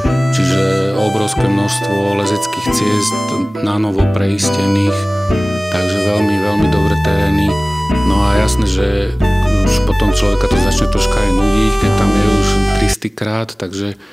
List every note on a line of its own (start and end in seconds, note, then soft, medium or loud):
0.00 0.31 C3 medium
0.00 0.11 D5 medium
0.05 1.32 C3 medium
0.05 0.31 B3 medium
0.05 0.31 E4 medium
0.05 0.38 E4 medium
0.05 0.32 G4 medium
0.05 0.38 B4 medium
0.05 0.39 D5 medium
0.09 0.92 E5 medium
0.49 0.82 E4 medium
0.49 0.82 B4 soft
0.49 0.82 D5 medium
0.93 1.25 E4 medium
0.93 1.26 B4 soft
0.93 1.26 D5 medium
0.97 1.41 G5 medium
1.36 2.63 B2 medium
1.36 1.63 B3 soft
1.36 1.63 E4 soft
1.36 1.70 E4 soft
1.36 1.62 G4 soft
1.36 1.70 B4 soft
1.36 1.70 E5 medium
1.36 2.27 A5 medium
1.81 2.13 E4 medium
1.81 2.13 B4 soft
1.81 2.13 D5 medium
2.24 2.56 E4 medium
2.24 2.57 B4 medium
2.24 2.57 D5 medium
2.24 2.73 B5 medium
2.66 3.94 A2 medium
2.66 2.93 C3 medium
2.66 2.93 B3 medium
2.66 3.00 B3 soft
2.66 2.93 E4 medium
2.66 3.00 E4 medium
2.66 2.93 G4 medium
2.66 3.01 E5 medium
2.72 3.54 C6 loud
3.11 3.44 B3 soft
3.11 3.38 B3 soft
3.11 3.44 E4 medium
3.11 3.38 E4 soft
3.11 3.37 G4 medium
3.11 3.44 D5 medium
3.54 3.87 E4 medium
3.54 3.87 B4 medium
3.54 3.87 E5 medium
3.98 5.25 G2 medium
3.98 4.25 B3 soft
3.98 4.31 E4 medium
3.98 4.25 E4 medium
3.98 4.24 G4 medium
3.98 4.31 B4 medium
3.98 4.31 D5 medium
4.42 4.68 C3 medium
4.42 4.69 B3 medium
4.42 4.75 E4 medium
4.42 4.69 E4 medium
4.42 4.69 G4 medium
4.42 4.74 B4 soft
4.42 4.91 B4 loud
4.42 4.75 D5 medium
4.86 5.18 E4 medium
4.86 5.18 B4 medium
4.86 5.18 D5 medium
4.86 5.35 D5 medium
5.28 6.55 F#2 medium
5.28 5.55 B2 medium
5.28 5.56 F#3 medium
5.28 5.56 A3 medium
5.28 5.56 D#4 medium
5.28 5.62 F#4 medium
5.28 5.62 A4 medium
5.28 5.63 D#5 medium
5.33 6.22 D#5 loud
5.72 6.05 F#4 medium
5.72 6.05 A4 soft
5.72 6.05 D#5 medium
6.16 6.49 F#4 medium
6.16 6.49 A4 soft
6.16 6.49 D#5 medium
6.20 6.60 A5 medium
6.58 7.86 D#2 medium
6.58 6.86 F#3 soft
6.58 6.86 A3 soft
6.58 6.85 D#4 medium
6.58 6.92 F#4 medium
6.58 6.92 A4 medium
6.58 6.92 D#5 medium
6.64 7.50 A5 loud
7.04 7.36 F#4 medium
7.04 7.36 A4 soft
7.04 7.37 D#5 medium
7.47 7.79 F#4 medium
7.47 7.80 A4 medium
7.47 7.80 D#5 medium
7.47 7.89 B5 loud
7.89 9.17 B1 medium
7.89 8.16 B2 medium
7.89 8.16 F#3 medium
7.89 8.17 A3 medium
7.89 8.17 D#4 medium
7.89 8.23 F#4 medium
7.89 8.23 A4 soft
7.89 8.23 D#5 medium
7.93 8.76 B5 loud
8.34 8.61 F#3 soft
8.34 8.60 A3 medium
8.34 8.60 D#4 medium
8.34 8.67 F#4 medium
8.34 8.67 A4 soft
8.34 8.67 D#5 medium
8.77 9.10 F#4 medium
8.77 9.10 A4 medium
8.77 9.10 B4 medium
9.20 10.47 F#1 loud
9.20 9.48 F#3 soft
9.20 9.47 A3 medium
9.20 9.47 D#4 medium
9.20 9.53 F#4 medium
9.20 9.53 A4 medium
9.20 9.54 D#5 medium
9.20 9.48 A5 loud
9.47 9.65 D#5 medium
9.63 9.90 B2 medium
9.63 9.91 F#3 medium
9.63 9.91 A3 medium
9.63 9.91 D#4 medium
9.63 9.96 F#4 medium
9.63 9.97 A4 medium
9.63 9.85 B4 loud
9.63 9.97 D#5 medium
9.91 10.13 A5 loud
10.07 10.40 F#4 medium
10.07 10.41 A4 soft
10.07 10.40 D#5 medium
10.07 10.36 D#5 medium
10.34 10.52 B4 medium
10.50 11.78 E1 medium
10.50 10.78 E3 medium
10.50 10.77 B3 medium
10.50 10.78 D4 medium
10.50 10.83 F#4 medium
10.50 10.84 G4 medium
10.50 10.78 G4 medium
10.50 10.84 D5 medium
10.55 10.73 A5 loud
10.77 10.95 D5 medium
10.95 11.27 F#4 medium
10.95 11.28 G4 medium
10.95 11.43 B4 loud
10.95 11.28 D5 medium
11.37 11.70 G4 medium
11.37 11.71 D5 medium
11.37 11.70 F#5 medium
11.41 12.94 G4 loud
11.82 12.94 G1 medium
11.82 12.09 B3 soft
11.82 12.08 D4 soft
11.82 12.08 G4 medium
11.82 12.15 G4 medium
11.82 12.15 D5 medium
11.82 12.15 F#5 medium
12.25 12.58 G4 medium
12.25 12.58 D5 medium
12.25 12.58 F#5 medium
12.68 12.94 G4 medium
12.68 12.94 E5 medium
12.68 12.94 F#5 medium